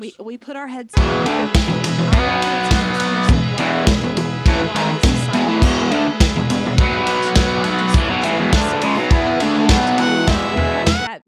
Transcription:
0.93 overdriven electric guitar E2, transistor combo organ G#4 B4 E5, kick, ride
0.98 overdriven electric guitar B2 E3
1.26 overdriven electric guitar D3 A3, ride
1.39 muted overdriven electric guitar stroke
1.54 kick, snare, ride
1.68 overdriven electric guitar E2 B2
1.84 overdriven electric guitar E2 B2, ride
1.98 overdriven electric guitar E2 B2
2.11 overdriven electric guitar B2 F#3 B3, transistor combo organ F#4 B4 F#5, kick, ride
2.42 ride
2.71 kick, snare, ride
3.00 ride
3.27 overdriven electric guitar E2 B2, transistor combo organ G#4 B4 E5, kick, ride
3.58 overdriven electric guitar E2 B2 E3, ride
3.87 overdriven electric guitar E2 B2, kick, snare, ride
4.04 overdriven electric guitar E2 B2
4.17 overdriven electric guitar E2 B2, ride
4.46 overdriven electric guitar A2 E3, kick, ride
4.61 muted overdriven electric guitar stroke
4.75 overdriven electric guitar G#2 D#3, ride
4.91 muted overdriven electric guitar stroke
5.03 overdriven electric guitar E2 B2, kick, snare, ride
5.33 overdriven electric guitar E2 B2, ride
5.47 overdriven electric guitar A2 E3
5.62 overdriven electric guitar E2 B2 E3, kick, crash
5.91 overdriven electric guitar D3 A3, ride
6.07 muted overdriven electric guitar stroke
6.20 kick, snare, ride
6.36 overdriven electric guitar E2 B2
6.50 overdriven electric guitar E2 B2, ride
6.66 overdriven electric guitar E2 B2
6.77 overdriven electric guitar B2, transistor combo organ F#4 B4 F#5, kick, ride
6.81 overdriven electric guitar F#3 B3
7.07 ride
7.35 kick, snare, ride
7.64 ride
7.94 overdriven electric guitar A2 E3, transistor combo organ G#4 B4 E5, kick, ride
8.10 overdriven electric guitar B2 F#3
8.23 overdriven electric guitar A2 E3, ride
8.39 overdriven electric guitar E2 B2
8.53 overdriven electric guitar D3 A3 D4, kick, snare, ride
8.82 overdriven electric guitar C#3 G#3, ride
8.97 overdriven electric guitar B2 F#3
9.10 overdriven electric guitar E3 B3 E4, kick, ride
9.40 overdriven electric guitar D3 A3 D4, transistor combo organ G#5, ride
9.69 overdriven electric guitar B2 F#3 B3, transistor combo organ F#5, kick, snare, ride
9.98 overdriven electric guitar E2 B2 E3, transistor combo organ E5, harmonica F#5, ride
10.26 overdriven electric guitar E2 B2 E3, transistor combo organ G#4 B4 E5, harmonica E5, kick, snare, floor tom
10.30 overdriven electric guitar G#3 B3 E4
10.56 overdriven electric guitar E2 B2 E3 G#3 B3 E4, floor tom
10.86 harmonica F#5, snare, floor tom

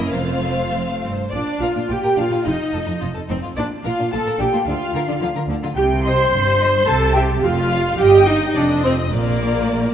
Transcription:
Already playing: cello section F#2, viola section A#3 C#4, violin section E4 A#4 D#5
0.13 double bass section F1, cello section F2, viola section A3 C4, violin section F4 C5 F5
0.74 cello section F2
1.02 cello section G2, viola section C4, violin section C5
1.31 double bass section A#1, cello section A#2, violin section D4 D5, viola section D4
1.60 double bass section A#1, cello section A#2, viola section F4, violin section A#4 F5
1.76 cello section A#2, violin section D4
1.89 double bass section A#1, cello section A#2, violin section F4 G5, viola section G4
2.03 cello section A#2, violin section A#4
2.16 double bass section A#1, cello section A#2, violin section D4 F5, viola section F4
2.32 cello section A#2, violin section F4
2.45 double bass section F1, cello section F2, violin section D#4 D#5, viola section D#4
2.74 double bass section F1, cello section F2, violin section A4
2.86 cello section F2, violin section D#4
3.01 double bass section F1, cello section F2, violin section F4
3.15 cello section F2, violin section A4
3.29 double bass section F1, cello section F2, viola section C4, violin section D#4 C5
3.43 cello section F2, violin section F4
3.56 double bass section A#1, cello section A#2, violin section D4 D5, viola section D4
3.84 double bass section A#1, cello section A#2, viola section F4, violin section A#4 F5
3.99 cello section A#2, violin section D4
4.12 double bass section A#1, cello section A#2, violin section F4 A5, viola section A4
4.27 cello section A#2, violin section A#4
4.38 double bass section A#1, cello section A#2, violin section D4 G5, viola section G4
4.53 cello section A#2, violin section F4
4.67 double bass section D2, cello section D3, violin section D4 F5, viola section F4
4.94 double bass section D2, cello section D3, violin section A#4
5.08 cello section D3, violin section D4
5.20 double bass section D2, cello section D3, violin section F4
5.35 cello section D3, violin section A#4
5.48 double bass section D2, cello section D3, violin section D4
5.64 cello section D3, violin section F4
5.76 double bass section C2, cello section C3, viola section G4, violin section G5
6.03 viola section C5, violin section D#5 C6
6.33 double bass section G1, cello section G2
6.61 violin section D#5
6.86 double bass section C2, cello section C3, viola section A4, violin section A5
7.14 viola section G4, violin section E5 G5
7.42 double bass section F1, cello section F2, viola section F4, violin section F5
7.72 violin section F5
7.98 double bass section G1, cello section G2, viola section G4, violin section D#5 G5
8.27 viola section D#4, violin section D#5
8.54 double bass section F1, cello section F2, viola section D4, violin section D5 D#5
8.83 viola section C4, violin section C5
9.12 double bass section A#1, cello section A#2, viola section A#3, violin section A#4 D5

